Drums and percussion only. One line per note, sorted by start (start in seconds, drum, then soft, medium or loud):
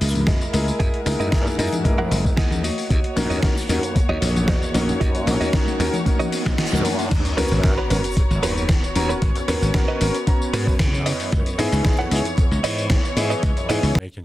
0.01 open hi-hat loud
0.01 tambourine medium
0.14 tambourine soft
0.14 high conga medium
0.14 low conga medium
0.27 kick loud
0.27 snare loud
0.27 closed hi-hat medium
0.27 tambourine soft
0.42 tambourine soft
0.53 open hi-hat medium
0.53 tambourine medium
0.53 high conga medium
0.68 tambourine soft
0.80 kick loud
0.80 closed hi-hat medium
0.80 tambourine soft
0.94 closed hi-hat soft
1.06 finger snap medium
1.06 open hi-hat loud
1.06 tambourine medium
1.06 high conga medium
1.21 tambourine soft
1.32 kick loud
1.32 snare loud
1.32 closed hi-hat medium
1.32 tambourine soft
1.47 tambourine soft
1.47 high conga medium
1.59 open hi-hat loud
1.59 tambourine medium
1.72 closed hi-hat medium
1.72 tambourine soft
1.72 low conga medium
1.84 kick loud
1.84 closed hi-hat medium
1.84 tambourine soft
1.84 high conga medium
1.99 low conga medium
2.12 open hi-hat loud
2.12 tambourine medium
2.25 kick medium
2.25 tambourine soft
2.25 high conga medium
2.37 kick loud
2.37 snare loud
2.37 closed hi-hat medium
2.37 tambourine soft
2.51 tambourine soft
2.51 low conga medium
2.64 open hi-hat medium
2.64 tambourine medium
2.64 high conga medium
2.78 open hi-hat medium
2.78 tambourine soft
2.90 kick loud
2.90 closed hi-hat medium
2.90 tambourine soft
3.04 closed hi-hat medium
3.16 finger snap medium
3.16 open hi-hat loud
3.16 tambourine medium
3.16 high conga medium
3.30 open hi-hat medium
3.30 tambourine soft
3.43 kick loud
3.43 snare loud
3.43 closed hi-hat medium
3.43 tambourine soft
3.56 tambourine soft
3.56 high conga medium
3.69 open hi-hat loud
3.69 tambourine medium
3.83 closed hi-hat medium
3.83 tambourine soft
3.95 kick loud
3.95 closed hi-hat medium
3.95 tambourine soft
3.95 high conga medium
4.22 open hi-hat loud
4.22 tambourine medium
4.36 tambourine soft
4.36 high conga medium
4.36 low conga medium
4.48 kick loud
4.48 snare loud
4.48 closed hi-hat medium
4.48 tambourine soft
4.63 tambourine soft
4.74 open hi-hat loud
4.74 tambourine medium
4.74 high conga medium
4.89 tambourine soft
5.01 kick loud
5.01 closed hi-hat medium
5.01 tambourine soft
5.15 closed hi-hat medium
5.15 tambourine soft
5.26 finger snap medium
5.26 open hi-hat loud
5.26 tambourine medium
5.26 high conga medium
5.41 open hi-hat medium
5.41 tambourine soft
5.53 kick loud
5.53 snare loud
5.53 closed hi-hat medium
5.53 tambourine soft
5.67 tambourine soft
5.67 high conga medium
5.80 finger snap medium
5.80 open hi-hat medium
5.80 tambourine medium
5.93 closed hi-hat medium
5.93 tambourine soft
5.93 low conga medium
6.06 kick loud
6.06 closed hi-hat medium
6.06 tambourine soft
6.06 high conga medium
6.20 closed hi-hat soft
6.20 tambourine soft
6.20 low conga medium
6.32 open hi-hat loud
6.32 tambourine medium
6.45 finger snap medium
6.45 kick medium
6.45 snare soft
6.45 tambourine soft
6.45 high conga medium
6.58 snare loud
6.58 closed hi-hat medium
6.58 tambourine soft
6.72 tambourine soft
6.72 low conga medium
6.85 open hi-hat loud
6.85 tambourine medium
6.85 high conga medium
6.99 open hi-hat medium
6.99 tambourine soft
7.11 kick loud
7.11 closed hi-hat medium
7.11 crash loud
7.11 tambourine soft
7.25 closed hi-hat medium
7.25 tambourine soft
7.38 finger snap medium
7.38 open hi-hat loud
7.38 tambourine medium
7.52 open hi-hat medium
7.52 tambourine soft
7.64 kick loud
7.64 snare loud
7.64 closed hi-hat medium
7.64 tambourine soft
7.90 open hi-hat loud
7.90 tambourine medium
8.04 closed hi-hat medium
8.04 tambourine soft
8.17 kick loud
8.17 closed hi-hat medium
8.17 tambourine soft
8.31 tambourine soft
8.43 open hi-hat loud
8.43 tambourine medium
8.57 tambourine soft
8.69 kick loud
8.69 snare loud
8.69 closed hi-hat medium
8.69 tambourine soft
8.84 tambourine soft
8.96 open hi-hat loud
8.96 tambourine medium
9.10 tambourine soft
9.22 kick loud
9.22 closed hi-hat medium
9.22 tambourine soft
9.35 closed hi-hat medium
9.35 tambourine soft
9.48 finger snap medium
9.48 open hi-hat loud
9.48 tambourine medium
9.63 tambourine soft
9.74 kick loud
9.74 snare loud
9.74 closed hi-hat medium
9.74 tambourine soft
10.01 open hi-hat loud
10.01 tambourine medium
10.15 closed hi-hat medium
10.15 tambourine soft
10.27 kick loud
10.27 closed hi-hat medium
10.27 tambourine soft
10.42 tambourine soft
10.54 open hi-hat loud
10.54 tambourine medium
10.67 kick medium
10.67 tambourine soft
10.79 kick loud
10.79 snare loud
10.79 closed hi-hat medium
10.79 tambourine soft
10.94 tambourine soft
11.06 open hi-hat loud
11.06 tambourine medium
11.20 open hi-hat medium
11.20 tambourine soft
11.32 kick loud
11.32 closed hi-hat medium
11.32 tambourine soft
11.46 closed hi-hat soft
11.46 tambourine soft
11.59 finger snap medium
11.59 open hi-hat loud
11.59 tambourine medium
11.72 open hi-hat medium
11.72 tambourine soft
11.85 kick loud
11.85 snare loud
11.85 closed hi-hat medium
11.85 tambourine soft
12.11 open hi-hat loud
12.11 tambourine medium
12.25 closed hi-hat medium
12.25 tambourine soft
12.38 kick loud
12.38 closed hi-hat medium
12.38 tambourine soft
12.52 tambourine soft
12.64 open hi-hat loud
12.64 tambourine medium
12.78 tambourine soft
12.90 kick loud
12.90 snare loud
12.90 closed hi-hat medium
12.90 tambourine soft
13.05 tambourine soft
13.17 open hi-hat loud
13.17 tambourine medium
13.31 tambourine soft
13.43 kick loud
13.43 closed hi-hat medium
13.43 tambourine soft
13.57 closed hi-hat soft
13.57 tambourine soft
13.69 finger snap medium
13.69 open hi-hat loud
13.69 tambourine medium
13.83 open hi-hat medium
13.83 tambourine soft
13.95 kick loud
13.95 snare loud